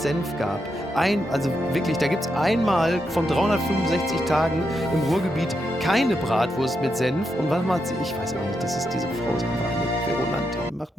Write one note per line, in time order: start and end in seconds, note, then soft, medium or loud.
0.00 0.89 D2 medium
0.00 1.03 A2 medium
0.00 0.46 D3 medium
0.00 0.89 D3 medium
0.00 1.03 F3 medium
0.00 3.03 F3 medium
0.00 0.18 A3 medium
0.00 0.98 D4 medium
0.00 1.03 D4 medium
0.00 0.18 F4 medium
0.00 0.19 F4 medium
0.00 0.47 F4 medium
0.00 0.23 A4 medium
0.00 0.46 A4 medium
0.00 0.69 A4 medium
0.00 0.47 D5 loud
0.00 0.48 F5 medium
0.19 0.47 D4 medium
0.19 0.63 F4 medium
0.19 0.47 A4 medium
0.46 1.02 G3 medium
0.46 0.75 A3 medium
0.46 0.75 F4 medium
0.46 0.90 A4 medium
0.46 1.02 A#4 medium
0.46 1.03 E5 medium
0.46 1.01 E5 medium
0.46 1.00 G5 loud
0.72 1.02 D4 medium
0.72 1.01 F4 medium
0.72 1.02 A4 medium
1.00 1.94 F1 medium
1.00 1.95 F1 medium
1.00 3.02 F2 medium
1.00 1.95 F2 medium
1.00 2.54 A3 medium
1.00 1.27 A3 medium
1.00 4.93 C4 medium
1.00 1.27 F4 medium
1.00 3.08 C5 medium
1.00 2.54 C5 medium
1.00 3.08 D5 medium
1.00 2.57 F5 medium
1.00 2.56 A5 loud
1.28 1.70 C4 medium
1.28 1.55 C4 medium
1.28 1.55 A4 medium
1.54 1.96 F3 medium
1.54 1.81 A3 medium
1.54 1.81 F4 medium
1.81 2.21 C4 medium
1.81 2.07 C4 medium
1.81 2.07 A4 medium
2.06 2.95 F1 medium
2.06 2.95 F2 medium
2.06 2.30 A3 medium
2.06 2.30 F4 medium
2.06 2.47 F4 medium
2.31 2.71 C4 medium
2.31 2.57 C4 medium
2.31 2.57 A4 medium
2.56 2.82 A3 medium
2.56 3.06 A#3 medium
2.56 2.96 F4 medium
2.56 2.82 F4 medium
2.56 3.07 D5 medium
2.56 3.04 G5 medium
2.56 3.07 A#5 loud
2.81 3.07 C4 medium
2.81 3.07 A4 medium
3.05 3.96 E1 medium
3.05 5.05 E2 medium
3.05 3.97 E2 medium
3.05 4.93 G3 medium
3.05 3.30 A#3 medium
3.05 4.42 C4 loud
3.05 3.30 A#4 medium
3.05 5.09 A#4 medium
3.05 4.08 C5 medium
3.05 4.58 E5 loud
3.05 4.54 G5 loud
3.05 4.59 C6 loud
3.31 3.57 C4 medium
3.31 3.73 C4 medium
3.31 3.57 C5 medium
3.57 3.83 A#3 medium
3.57 3.99 A#3 medium
3.57 3.83 A#4 medium
3.82 4.08 C4 medium
3.82 4.24 C4 medium
3.82 4.08 C5 medium
4.07 4.97 E1 medium
4.07 4.98 E1 medium
4.07 4.98 E2 medium
4.07 4.31 A#3 medium
4.07 4.49 G4 medium
4.07 4.31 A#4 medium
4.07 5.11 E5 medium
4.33 4.58 C4 medium
4.33 4.75 A#4 medium
4.33 4.58 C5 medium
4.58 5.09 G3 medium
4.58 4.84 A#3 medium
4.58 5.00 G4 medium
4.58 4.84 A#4 medium
4.58 5.09 A#4 medium
4.58 5.09 E5 medium
4.58 5.09 G5 loud
4.83 5.09 C4 medium
4.83 5.10 A#4 medium
4.83 5.09 C5 medium
5.08 5.99 F1 medium
5.08 5.99 F2 medium
5.08 7.07 F2 medium
5.08 9.07 F3 medium
5.08 6.61 F3 loud
5.08 5.34 A3 medium
5.08 9.07 C4 medium
5.08 8.80 A4 medium
5.08 5.33 A4 medium
5.08 6.61 A4 loud
5.08 6.34 C5 loud
5.08 5.60 D5 medium
5.08 6.60 F5 loud
5.35 5.60 C4 medium
5.35 5.76 C4 medium
5.35 5.60 C5 medium
5.60 5.85 A3 medium
5.60 6.01 A3 medium
5.60 5.85 A4 medium
5.60 6.10 C5 medium
5.85 6.10 C4 medium
5.85 6.25 C4 medium
5.85 6.10 C5 medium
6.10 6.99 F1 medium
6.10 6.99 F2 medium
6.10 6.34 A3 medium
6.10 6.50 F4 medium
6.10 6.34 A4 medium
6.10 6.62 A#4 medium
6.36 6.61 C4 medium
6.36 6.75 A4 medium
6.36 6.61 C5 medium
6.60 6.85 A3 medium
6.60 7.11 A3 medium
6.60 7.00 F4 medium
6.60 6.85 A4 medium
6.60 7.85 A4 medium
6.60 7.10 C5 medium
6.60 7.09 F5 medium
6.60 7.10 A5 medium
6.85 7.10 C4 medium
6.85 7.25 A4 medium
6.85 7.10 C5 medium
7.10 7.99 F1 medium
7.10 7.99 F2 medium
7.10 7.51 C3 medium
7.10 7.61 F3 medium
7.10 7.34 A3 medium
7.10 7.61 A4 medium
7.10 7.34 A4 medium
7.10 7.60 C5 medium
7.10 7.61 F5 loud
7.35 7.76 C4 medium
7.35 7.61 C4 medium
7.35 7.61 C5 medium
7.60 8.36 A3 loud
7.60 8.01 A3 medium
7.60 7.86 A3 medium
7.60 7.86 A4 medium
7.60 8.36 C5 loud
7.60 8.35 F5 medium
7.60 8.35 A5 loud
7.86 8.26 C4 medium
7.86 8.11 C4 medium
7.86 8.11 C5 medium
8.10 8.98 F1 medium
8.10 8.99 F1 medium
8.10 8.99 F2 medium
8.10 8.34 A3 medium
8.10 8.50 F4 medium
8.10 8.34 A4 medium
8.10 9.07 C5 medium
8.35 8.60 G3 medium
8.35 8.61 C4 medium
8.35 8.75 A4 medium
8.35 8.60 A#4 medium
8.35 8.60 C5 medium
8.35 8.60 E5 medium
8.35 8.60 G5 medium
8.59 8.86 A3 medium
8.59 9.00 F4 medium
8.59 8.86 A4 medium
8.59 8.85 C5 medium
8.59 8.85 F5 medium
8.59 8.86 A5 medium
8.85 9.11 C4 medium
8.85 9.11 A4 medium
8.85 9.11 C5 medium
8.85 9.11 E5 medium
8.85 9.11 A5 medium
8.85 9.11 C6 loud
9.10 9.98 A#1 loud
9.10 9.98 A#1 medium
9.10 10.70 A#2 medium
9.10 9.98 A#2 medium
9.10 10.70 F3 medium
9.10 10.60 A#3 loud
9.10 10.70 D4 medium
9.10 9.34 F4 medium
9.10 10.70 A#4 medium
9.10 9.34 A#4 medium
9.10 10.55 D5 loud
9.10 10.70 D5 medium
9.10 10.58 F5 loud
9.10 10.59 A#5 loud
9.35 9.75 D4 medium
9.35 9.61 D4 medium
9.35 9.61 D5 medium
9.60 10.00 A#3 medium
9.60 9.85 F4 medium
9.60 9.85 A#4 medium
9.84 10.24 D4 medium
9.84 10.10 D4 medium
9.84 10.10 D5 medium
10.09 10.70 A#1 medium
10.09 10.70 A#2 medium
10.09 10.48 F4 medium
10.09 10.32 F4 medium
10.09 10.32 A#4 medium
10.34 10.58 D4 medium
10.34 10.70 A#4 medium
10.34 10.58 D5 medium
10.57 10.70 C4 medium
10.57 10.70 F4 medium
10.57 10.70 A#4 medium
10.57 10.70 E5 medium
10.57 10.70 A5 medium
10.57 10.70 C6 loud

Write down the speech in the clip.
Senf gab. Ein, also wirklich, da gibt es einmal von 365 Tagen im Ruhrgebiet keine Bratwurst mit Senf. Und was macht sie? Ich weiß auch nicht. Das ist, diese Frau ist einfach eine Querulantin, die macht